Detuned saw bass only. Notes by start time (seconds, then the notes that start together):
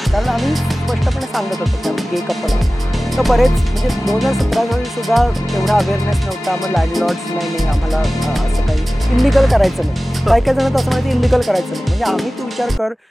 0.06 F1
2.48 F1
3.25 D#1
5.17 F1
7.59 F1
8.36 D#1
9.00 A1
10.28 F1
12.69 F1